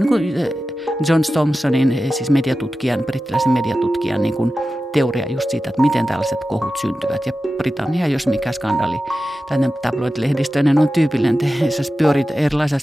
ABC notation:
X:1
M:6/8
L:1/8
Q:3/8=48
K:Bbm
V:1 name="Music box"
=D B [Ba] E B [Bg] | =E c [cb] F c [ca] | B d b d d' d | G g d b d' d |
G c [ca] F d [da] |]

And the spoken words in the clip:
niin kuin John Thompsonin, siis mediatutkijan, brittiläisen mediatutkijan niin kuin teoria just siitä, että miten tällaiset kohut syntyvät. Ja Britannia, jos mikä skandaali, tai tabloid-lehdistöinen on tyypillinen, se pyörit erilaiset